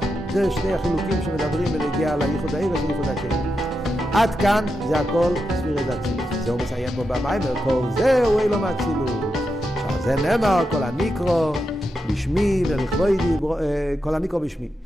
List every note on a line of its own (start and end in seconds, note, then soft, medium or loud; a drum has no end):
0.00 0.36 G1 medium
0.00 0.14 G3 medium
0.00 0.20 B3 medium
0.00 0.49 C4 medium
0.00 1.17 E4 medium
0.00 kick medium
0.00 cross-stick medium
0.00 closed hi-hat soft
0.00 low agogo medium
0.00 shekere medium
0.15 0.83 G3 medium
0.29 0.47 C4 medium
0.29 closed hi-hat soft
0.29 low conga medium
0.29 shekere medium
0.43 1.00 G1 medium
0.43 1.58 B3 medium
0.43 closed hi-hat medium
0.56 2.25 D4 medium
0.56 muted clean electric guitar stroke medium
0.56 kick medium
0.56 cross-stick medium
0.56 closed hi-hat medium
0.56 low agogo medium
0.56 shekere loud
0.70 1.17 G4 medium
0.70 muted clean electric guitar stroke medium
0.83 0.97 G3 medium
0.83 kick medium
0.83 closed hi-hat soft
0.83 low conga medium
0.83 shekere medium
0.98 1.16 G3 medium
0.98 cross-stick medium
0.98 closed hi-hat soft
0.98 low agogo medium
1.11 1.34 D2 loud
1.11 1.23 F#3 medium
1.11 1.28 A3 medium
1.11 kick medium
1.11 closed hi-hat soft
1.11 shekere medium
1.25 1.38 F#3 medium
1.25 high conga medium
1.38 1.61 A1 medium
1.38 1.92 F#3 medium
1.38 cross-stick medium
1.38 closed hi-hat medium
1.38 low agogo medium
1.38 shekere medium
1.52 2.68 C4 medium
1.52 closed hi-hat medium
1.52 high conga medium
1.66 2.12 D2 loud
1.66 1.84 B3 medium
1.66 kick medium
1.66 closed hi-hat medium
1.66 shekere medium
1.80 2.27 F#4 medium
1.80 cross-stick medium
1.80 low agogo medium
1.93 2.26 F#3 medium
1.93 2.11 A3 medium
1.93 closed hi-hat medium
1.93 low conga medium
1.93 shekere medium
2.07 closed hi-hat medium
2.21 2.55 G1 medium
2.21 2.33 G3 medium
2.21 2.38 B3 medium
2.21 kick medium
2.21 cross-stick medium
2.21 closed hi-hat soft
2.21 low agogo medium
2.21 shekere medium
2.34 3.02 G3 medium
2.48 2.65 C4 medium
2.48 closed hi-hat medium
2.48 low conga medium
2.48 shekere medium
2.62 3.19 G1 medium
2.62 3.77 B3 medium
2.62 closed hi-hat medium
2.75 4.43 D4 medium
2.75 2.84 D4 medium
2.75 kick medium
2.75 cross-stick medium
2.75 closed hi-hat soft
2.75 low agogo medium
2.75 shekere medium
2.89 3.07 D4 medium
2.89 4.30 G4 medium
3.03 3.15 G3 medium
3.03 kick medium
3.03 closed hi-hat medium
3.03 low conga medium
3.03 shekere medium
3.16 4.38 G3 medium
3.16 cross-stick medium
3.16 closed hi-hat medium
3.16 high conga medium
3.16 low agogo medium
3.30 3.53 C2 loud
3.30 3.43 E3 medium
3.30 3.48 C4 medium
3.30 kick medium
3.30 closed hi-hat soft
3.30 shekere medium
3.43 3.56 E3 medium
3.43 high conga medium
3.57 3.81 G2 medium
3.57 4.11 E3 medium
3.57 cross-stick medium
3.57 closed hi-hat soft
3.57 low agogo medium
3.57 shekere medium
3.71 4.86 C4 medium
3.71 closed hi-hat soft
3.85 4.31 C2 medium
3.85 4.03 B3 medium
3.85 kick medium
3.85 closed hi-hat soft
3.85 shekere medium
3.98 5.55 E4 medium
3.98 cross-stick medium
3.98 low agogo medium
4.12 4.45 E3 medium
4.12 4.31 A3 medium
4.12 closed hi-hat soft
4.12 low conga medium
4.12 shekere medium
4.27 closed hi-hat soft
4.39 4.74 G1 medium
4.39 4.52 G3 medium
4.39 4.57 B3 medium
4.39 kick medium
4.39 cross-stick medium
4.39 closed hi-hat soft
4.39 low conga medium
4.39 low agogo medium
4.39 shekere medium
4.53 5.21 G3 medium
4.67 4.85 C4 medium
4.67 closed hi-hat soft
4.67 high conga medium
4.67 shekere medium
4.80 5.38 G1 medium
4.80 5.96 B3 medium
4.80 closed hi-hat soft
4.94 6.62 D4 medium
4.94 5.04 D4 medium
4.94 kick medium
4.94 cross-stick medium
4.94 closed hi-hat soft
4.94 low agogo medium
4.94 shekere medium
5.08 5.26 D4 medium
5.08 5.55 G4 medium
5.22 5.35 G3 medium
5.22 kick medium
5.22 closed hi-hat soft
5.22 low conga medium
5.22 shekere medium
5.35 5.55 G3 medium
5.35 cross-stick medium
5.35 closed hi-hat medium
5.35 high conga medium
5.35 low agogo medium
5.49 5.73 D2 loud
5.49 5.62 F#3 medium
5.49 5.68 C4 medium
5.49 kick medium
5.49 closed hi-hat soft
5.49 shekere medium
5.63 5.75 F#3 medium
5.76 6.00 A1 medium
5.76 6.31 F#3 medium
5.76 cross-stick medium
5.76 closed hi-hat medium
5.76 low agogo medium
5.76 shekere medium
5.90 7.27 C4 medium
5.90 closed hi-hat medium
5.90 high conga medium
6.05 6.51 D2 loud
6.05 6.22 B3 medium
6.05 kick medium
6.05 closed hi-hat medium
6.05 shekere medium
6.18 7.65 F#4 medium
6.18 cross-stick medium
6.18 low agogo medium
6.31 6.65 F#3 medium
6.31 6.49 A3 medium
6.31 closed hi-hat soft
6.31 low conga medium
6.31 shekere medium
6.46 closed hi-hat medium
6.59 6.94 G1 loud
6.59 muted clean electric guitar stroke medium
6.59 kick medium
6.59 cross-stick medium
6.59 crash medium
6.59 low agogo medium
6.59 shekere medium
6.86 7.05 C4 medium
6.86 closed hi-hat soft
6.86 high conga medium
6.86 shekere medium
7.01 7.36 G1 medium
7.01 high conga medium
7.14 7.25 D4 medium
7.14 kick medium
7.14 cross-stick medium
7.14 low agogo medium
7.14 shekere medium
7.28 8.39 C4 medium
7.28 7.47 D4 medium
7.41 7.65 B1 medium
7.41 7.61 D4 medium
7.41 closed hi-hat soft
7.41 low conga medium
7.41 shekere loud
7.55 7.75 D#4 medium
7.55 cross-stick medium
7.55 low agogo medium
7.55 shekere soft
7.69 8.04 C2 medium
7.69 7.87 C4 medium
7.69 8.52 E4 medium
7.69 kick medium
7.69 shekere medium
7.83 8.17 G4 medium
7.96 9.21 A4 loud
7.96 cross-stick medium
7.96 closed hi-hat soft
7.96 low agogo medium
7.96 shekere loud
8.11 8.46 C3 medium
8.11 8.30 F#4 medium
8.11 high conga medium
8.24 8.66 G4 medium
8.24 muted clean electric guitar stroke medium
8.24 kick medium
8.24 shekere medium
8.38 9.41 C4 medium
8.38 cross-stick medium
8.38 low agogo medium
8.52 8.75 G2 medium
8.52 8.70 A3 medium
8.52 8.94 E4 medium
8.52 closed hi-hat soft
8.52 high conga medium
8.52 low conga medium
8.52 shekere loud
8.66 8.86 G4 medium
8.66 shekere soft
8.79 9.14 G1 medium
8.79 8.97 B3 medium
8.79 9.13 F#4 medium
8.79 kick medium
8.79 cross-stick medium
8.79 low agogo medium
8.79 shekere medium
8.94 10.51 E4 medium
9.07 9.25 C4 medium
9.07 9.63 G4 medium
9.07 closed hi-hat soft
9.07 high conga medium
9.07 shekere loud
9.21 9.55 G1 medium
9.21 10.16 A4 medium
9.21 high conga medium
9.34 9.43 D4 medium
9.34 9.76 B4 medium
9.34 kick medium
9.34 cross-stick medium
9.34 low agogo medium
9.34 shekere medium
9.47 9.65 D4 medium
9.47 11.17 D4 medium
9.62 9.85 C#2 medium
9.62 10.30 G4 medium
9.62 closed hi-hat soft
9.62 low conga medium
9.62 shekere medium
9.76 9.96 B4 medium
9.76 cross-stick medium
9.76 low agogo medium
9.76 shekere soft
9.89 10.24 D2 medium
9.89 10.07 C4 medium
9.89 10.10 C5 medium
9.89 kick medium
9.89 shekere medium
10.04 11.27 B4 medium
10.17 10.58 A4 medium
10.17 cross-stick medium
10.17 closed hi-hat medium
10.17 low agogo medium
10.17 shekere loud
10.30 10.65 D3 medium
10.30 10.50 G4 medium
10.30 high conga medium
10.44 10.62 B3 medium
10.44 11.06 F#4 medium
10.44 kick medium
10.44 shekere medium
10.58 10.71 A4 medium
10.58 cross-stick medium
10.58 low agogo medium
10.71 10.95 A1 medium
10.71 10.89 A3 medium
10.71 12.03 A4 medium
10.71 closed hi-hat soft
10.71 high conga medium
10.71 low conga medium
10.71 shekere medium
10.86 shekere soft
11.00 11.34 G1 loud
11.00 11.17 B3 medium
11.00 12.41 G4 medium
11.00 kick medium
11.00 cross-stick medium
11.00 low agogo medium
11.00 shekere medium
11.27 11.45 C4 medium
11.27 closed hi-hat soft
11.27 high conga medium
11.27 shekere medium
11.41 11.75 G1 medium
11.41 high conga medium
11.54 11.65 D4 medium
11.54 kick medium
11.54 cross-stick medium
11.54 low agogo medium
11.54 shekere medium
11.68 11.86 D4 medium
11.81 12.05 B1 medium
11.81 closed hi-hat soft
11.81 low conga medium
11.81 shekere medium
11.96 cross-stick medium
11.96 low agogo medium
11.96 shekere soft
12.09 12.44 C2 medium
12.09 muted clean electric guitar stroke medium
12.09 kick medium
12.09 shekere medium
12.37 cross-stick medium
12.37 closed hi-hat soft
12.37 low agogo medium
12.37 shekere medium
12.51 12.86 C3 medium
12.51 high conga medium
12.65 12.82 B3 medium
12.65 kick medium
12.65 shekere medium
12.78 cross-stick medium
12.78 low agogo medium
12.92 13.15 G2 medium
12.92 13.10 A3 medium
12.92 13.39 A4 loud
12.92 closed hi-hat soft
12.92 high conga medium
12.92 low conga medium
12.92 shekere medium
13.07 shekere soft
13.19 13.39 G1 loud
13.19 13.37 B3 medium
13.19 13.39 G4 medium
13.19 kick medium
13.19 cross-stick medium
13.19 low agogo medium
13.19 shekere medium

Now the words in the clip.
זה שני החילוקים שמדברים בנגיע לייחוד הארץ ולייחוד הכלים. עד כאן זה הכל ספירת אצילוס. וזה הוא מסיים פה במיימר, כל זה הוא אילו מאצילוס. שעל זה נאמר, כל הניקרו בשמי ולכבודי, אה, כל הניקרו בשמי.